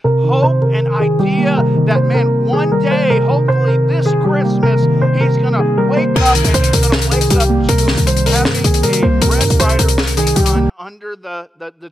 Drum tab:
CC |----------------|----------------|----------------|----------------|
HH |----------------|----------------|----------------|----------------|
SD |----------------|----------------|----------------|----------------|

CC |x---------------|----------------|----------------|
HH |-xxxxxxx-xxxxx--|xx-xxxox-xxxxx--|xxxxxxxx-xxxxx--|
SD |--------o-------|--o-----o-------|--------o-------|